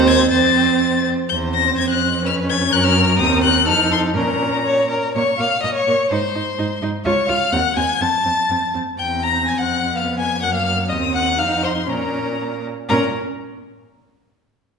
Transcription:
Already playing: D#2 C4 C5
0.07 G#6
0.30 F2 C4 C5 A6
1.29 E2 C4 C5 G6
1.54 A#6
1.78 F2 G#6
1.90 F#6
2.24 C#4 B4 F6
2.49 G#6
2.72 F#2 A#4 F#6
2.84 F6
3.19 D#2 C4 D#6
3.44 F#6
3.67 F2 D#4 A4 F6
3.92 C6
4.15 A#2 C#4 A#4 A#5
4.65 C#5
4.90 A#4
5.14 A#2 A#3 C#5 C#6
5.39 A#2 A#3 F5 F6
5.63 A#2 A#3 D#5 D#6
5.74 C#5 C#6
5.87 A#2 A#3
6.10 G#2 D#4 C5 C6
6.35 G#2 D#4
6.58 G#2 D#4
6.82 G#2 D#4
7.05 C#2 F4 C#5 C#6
7.28 C#2 F4 F5 F6
7.52 D#2 C4 F#5 F#6
7.76 D#2 C4 G#5 G#6
8.00 F2 C4 A5 A6
8.25 F2 C4
8.50 F2 C4
8.74 F2 C4
8.99 E2 C4 G5 G6
9.23 A#5 A#6
9.46 F2 G#5 G#6
9.58 F#5 F#6
9.95 B3 F5 F6
10.19 G#5 G#6
10.42 F#2 A#3 F#5 F#6
10.54 F5 F6
10.89 D#2 C4 D#5 D#6
11.14 F#5 F#6
11.39 F2 D#4 F5 F6
11.64 C5 C6
11.88 A#2 C#4 A#4 A#5
12.89 A#2 C#4 A#4 A#5

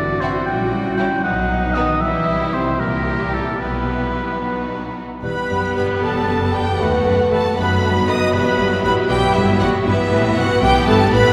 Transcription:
Already playing: A1 D3 C4 E4 F#4 D5
0.21 C3 C4 E4 F#4 C5
0.46 A#1 G3 C#4 E4 G5
0.97 G3 C#4 E4 G5
1.23 B1 F#3 B3 D#4 F#5
1.74 D#3 B3 D#4 F#4 D#5
2.01 C2 E3 G3 E4 G4 E5
2.53 C3 C5
2.79 A#2 G3 E4 G4 A#4
3.33 A2 A4
3.60 B1 B2 G3 B3 E4 G4 B4
4.42 F#3 B3 D#4 F#4
5.23 E1 E2 G3 B3 G4 B4 B5
5.50 F#1 F#2 G3 B4
5.76 G1 G2 G3 B4 B5
6.02 E1 E2 G3 B3 A4 B4 A5
6.28 F#1 F#2 G3 B4
6.53 E1 E2 G3 G4 B4 G5
6.79 D#2 A3 B3 F#4 B4 F#5
7.05 F#1 F#2 A3 B4
7.31 E1 E2 A3 A4 B4 A5
7.56 F#1 F#2 F#3 A3 B3 D#4 F#4 B4 B5
7.82 G1 G2 A3 B4
8.08 F#1 F#2 A3 B4 D#5 D#6
8.33 E1 E2 G3 E4 G4 B4 B5
8.59 G1 G2 G3 B4
8.84 A1 A2 G3 B4 B5
9.09 B1 B2 G3 B3 G4 B4 G5
9.34 G1 G2 G3 E4 B4 E5
9.60 A1 A2 G3 F#4 B4 F#5
9.85 G1 G2 E3 B3 E4 B4 E5
10.11 A1 A2 E3 B4
10.36 C2 C3 E3 F#4 B4 F#5
10.62 B1 B2 E3 B3 G4 B4 G5
10.87 G1 G2 E3 A4 B4 A5
11.12 A1 A2 E3 B4 B5

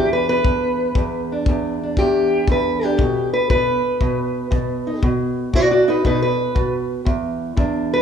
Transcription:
Already playing: E2 G4
0.13 B4
0.29 B3 B4
0.45 E2, kick
0.95 E2, kick
1.32 D4
1.46 E2, kick
1.83 D4
1.97 E2 G4, kick
2.48 E2, kick
2.52 B4
2.84 D4 G4
2.99 B2, kick
3.33 B4
3.50 B2 B4, kick
4.01 B2, kick
4.51 B2, kick
4.87 D#4
5.03 B2, kick
5.53 B2 F#4 D5, kick
5.71 F#4 D5
5.88 D#4 B4
6.05 B2 D#4 B4, kick
6.22 B4
6.55 B2, kick
7.05 E2, kick
7.56 E2 D4, kick
7.94 B4

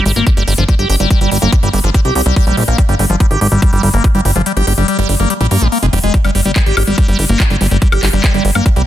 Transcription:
0.06 G#1 G3, open hi-hat
0.16 G#1 A#3, closed hi-hat
0.27 G3, kick, closed hi-hat
0.37 G1 G3, closed hi-hat
0.48 G1 G3, open hi-hat
0.58 G1 F3, closed hi-hat
0.69 G3, kick, closed hi-hat
0.79 G1 G4, closed hi-hat
0.90 G1 G4, open hi-hat
1.00 G1 G3, closed hi-hat
1.10 G3, kick, closed hi-hat
1.21 G1 G3, closed hi-hat
1.31 G1 G3, open hi-hat
1.42 G1 A#3, closed hi-hat
1.52 G3, kick, closed hi-hat
1.63 G1 G3, closed hi-hat
1.73 G1 G3, open hi-hat
1.84 G1 F3, closed hi-hat
1.94 G3, kick, closed hi-hat
2.05 C2 G4, closed hi-hat
2.15 C2 G4, open hi-hat
2.26 C2 G3, closed hi-hat
2.36 G3, kick, open hi-hat
2.47 A#1 G3, closed hi-hat
2.57 A#1 G3, open hi-hat
2.68 A#1 A#3, closed hi-hat
2.78 G3, kick, closed hi-hat
2.89 G1 G3, closed hi-hat
2.99 G1 G3, open hi-hat
3.10 G1 F3, closed hi-hat
3.20 G3, kick, closed hi-hat
3.31 G#1 G4, closed hi-hat
3.41 G#1 G4, open hi-hat
3.52 G#1 G3, closed hi-hat
3.62 G3, kick, closed hi-hat
3.73 G1 G3, closed hi-hat
3.83 G1 G3, open hi-hat
3.94 G1 A#3, closed hi-hat
4.04 G3, kick, closed hi-hat
4.15 G1 G3, closed hi-hat
4.25 G1 G3, open hi-hat
4.36 G1 F3, closed hi-hat
4.46 G3, closed hi-hat
4.57 G1 G4, closed hi-hat
4.67 G1 G4, open hi-hat
4.78 G1 G3, closed hi-hat
4.88 G3, closed hi-hat
4.99 G1 G3, closed hi-hat
5.09 G1 G3, open hi-hat
5.20 G1 A#3, closed hi-hat
5.30 G3, closed hi-hat
5.41 A#1 G3, closed hi-hat
5.51 G2 A#3, open hi-hat
5.62 A#1 G3, closed hi-hat
5.72 A#3, open hi-hat
5.83 F1 G#3, closed hi-hat
5.93 F1 G3, open hi-hat
6.03 F1 G#3, closed hi-hat
6.14 kick, closed hi-hat
6.24 G1 G3, closed hi-hat, high woodblock
6.35 G1 G3, open hi-hat
6.45 G1 G3, closed hi-hat
6.56 G3, kick, clap, closed hi-hat
6.66 G#1 G4, closed hi-hat
6.77 G#1 G4, open hi-hat, high woodblock
6.87 G#1 G3, closed hi-hat
6.98 G3, kick, closed hi-hat
7.08 G1 G3, closed hi-hat
7.19 G1 G3, open hi-hat
7.29 G1 A#3, closed hi-hat
7.40 G3, kick, clap, closed hi-hat, high woodblock
7.50 G1 G3, closed hi-hat
7.61 G1 G3, open hi-hat
7.71 G1 G3, closed hi-hat
7.82 G3, kick, closed hi-hat
7.92 G1 G4, closed hi-hat, high woodblock
8.03 G1 G4, clap, open hi-hat
8.13 G1 G3, closed hi-hat
8.24 G3, kick, clap, closed hi-hat
8.34 G1 G3, closed hi-hat
8.45 G1 G3, open hi-hat
8.55 G1 A#3, closed hi-hat, high woodblock
8.66 G3, kick, closed hi-hat
8.76 C2 G3, closed hi-hat

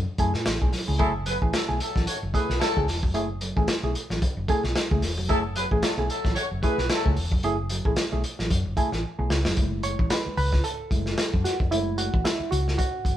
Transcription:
0.18 F#2 A3 E4 G#4, kick, closed hi-hat
0.34 A2, snare
0.46 A1, snare, closed hi-hat
0.61 B1 A3 E4 G#4, kick
0.73 F#3, snare, open hi-hat
0.87 C#2 A3 E4 G#4
0.99 F#1 F#3 A3 E4 G#4 A4, kick, closed hi-hat
1.26 F#3 B3 G#4 B4, closed hi-hat
1.41 A1 A3 E4 G#4, kick
1.53 F#3 E4 A4, snare, closed hi-hat
1.68 B1 A3 E4 G#4
1.80 F#3 E4 A4, closed hi-hat
1.96 A1 F#3, kick, snare
2.07 A3 F#4 C#5, closed hi-hat
2.23 F#1
2.34 A3 B3 E4 G#4 B4, kick, closed hi-hat
2.49 B1, snare
2.60 F#3 E4 A4, snare, closed hi-hat
2.76 C#2 A3 E4 G#4, kick
2.88 E1, snare, open hi-hat
3.03 F1 F#3, kick
3.14 F#1 A3 E4 G#4, closed hi-hat
3.41 F#3, closed hi-hat
3.56 A1 A3 E4 G#4, kick
3.68 snare, closed hi-hat
3.83 B1 A3 E4 G#4
3.95 closed hi-hat
4.10 A1 F#3, snare
4.22 kick, closed hi-hat
4.37 F#1
4.48 A3 E4 G#4, kick, closed hi-hat
4.63 B1, snare
4.75 snare, closed hi-hat
4.91 C#2 A3 E4 G#4, kick
5.02 E1, snare, open hi-hat
5.17 F1 F#3
5.29 F#1 F#3 A3 E4 G#4 A4, kick, closed hi-hat
5.55 F#3 B3 G#4 B4, closed hi-hat
5.71 A1 A3 E4 G#4, kick
5.82 F#3 E4 A4, snare, closed hi-hat
5.97 B1 A3 E4 G#4
6.09 F#3 E4 A4, closed hi-hat
6.25 A1 F#3, kick, snare
6.36 A3 F#4 C#5, closed hi-hat
6.51 F#1
6.63 A3 B3 E4 G#4 B4, kick, closed hi-hat
6.78 B1, snare
6.89 F#3 E4 A4, snare, closed hi-hat
7.05 C#2 A3 E4 G#4, kick
7.16 E1, open hi-hat
7.32 F1 F#3, kick
7.43 F#1 A3 E4 G#4, closed hi-hat
7.70 F#3, closed hi-hat
7.85 A1 A3 E4 G#4, kick
7.96 snare, closed hi-hat
8.12 B1 A3 E4 G#4
8.24 closed hi-hat
8.39 A1 F#3, snare
8.51 F#2, kick, closed hi-hat
8.65 F#1
8.77 A3 E4 G#4, kick, closed hi-hat
8.92 A1, snare
9.18 B1 A3 E4 G#4
9.30 C#2, snare
9.45 F1 F#3, snare
9.56 F#1 G#3 A3 E4, kick, closed hi-hat
9.83 C#5, closed hi-hat
9.99 A1, kick
10.10 B4, snare, closed hi-hat
10.26 muted fingered electric bass stroke
10.37 C#2 B4, open hi-hat
10.52 kick, snare
10.64 A4, closed hi-hat
10.91 F#1 G#3 A3 E4, kick, closed hi-hat
11.06 snare
11.18 snare, closed hi-hat
11.34 F#2, kick
11.44 F#4, snare, closed hi-hat
11.60 F1, kick
11.71 F#1 G#3 A3 E4, closed hi-hat
11.98 F#4, closed hi-hat
12.14 A1, kick
12.25 E4, snare, closed hi-hat
12.40 muted fingered electric bass stroke
12.51 C#2 F#4, closed hi-hat
12.68 snare
12.78 F#4, kick, closed hi-hat
13.05 F#1, kick, closed hi-hat

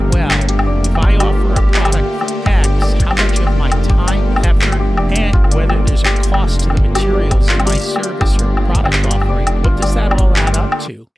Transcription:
Already playing: G1 D3 A3 A#3 F4 G4 A#4 D5
0.12 kick, closed hi-hat
0.31 clap, low woodblock
0.41 closed hi-hat
0.49 G4, closed hi-hat
0.59 low woodblock
0.66 F1 D5
0.84 closed hi-hat
0.95 low woodblock
1.02 G1 F4, kick
1.20 G4 D5, closed hi-hat, low woodblock
1.56 G4, kick, closed hi-hat, low woodblock
1.74 G4, clap
1.85 closed hi-hat, low woodblock
1.92 closed hi-hat
2.21 low woodblock
2.28 closed hi-hat
2.46 G1, kick, low woodblock
2.64 G4, closed hi-hat
2.82 D5, low woodblock
3.00 kick, closed hi-hat
3.11 low woodblock
3.18 F4, clap
3.29 closed hi-hat
3.36 D5, closed hi-hat
3.47 low woodblock
3.54 F1
3.72 closed hi-hat, low woodblock
3.89 G1 G4, kick
4.08 closed hi-hat, low woodblock
4.36 low woodblock
4.43 kick, closed hi-hat
4.61 clap
4.72 closed hi-hat, low woodblock
4.80 G4
4.90 F1
4.97 D5, low woodblock
5.16 closed hi-hat
5.33 G1 D4 F4, kick
5.44 low woodblock
5.51 D5, closed hi-hat
5.70 low woodblock
5.87 kick, closed hi-hat
6.05 G4, clap, low woodblock
6.16 closed hi-hat
6.23 closed hi-hat
6.34 low woodblock
6.41 F1
6.59 closed hi-hat
6.70 low woodblock
6.77 G1, kick
6.95 G4, closed hi-hat, low woodblock
7.13 D5
7.31 kick, closed hi-hat, low woodblock
7.49 F4, clap
7.60 closed hi-hat, low woodblock
7.66 G4 D5, closed hi-hat
7.70 closed hi-hat
7.72 closed hi-hat
7.75 closed hi-hat
7.78 closed hi-hat
7.80 closed hi-hat
7.82 closed hi-hat
7.83 closed hi-hat
7.96 low woodblock
8.03 closed hi-hat
8.21 G1 G4, kick, low woodblock
8.39 closed hi-hat
8.57 low woodblock
8.75 kick, closed hi-hat
8.86 low woodblock
8.93 clap
9.04 closed hi-hat
9.10 G4, closed hi-hat
9.22 low woodblock
9.28 F1 D5
9.47 closed hi-hat, low woodblock
9.64 G1 F4, kick
9.82 D5, closed hi-hat, low woodblock
10.11 low woodblock
10.18 kick, closed hi-hat
10.36 G4, clap
10.47 closed hi-hat, low woodblock
10.54 closed hi-hat
10.72 low woodblock

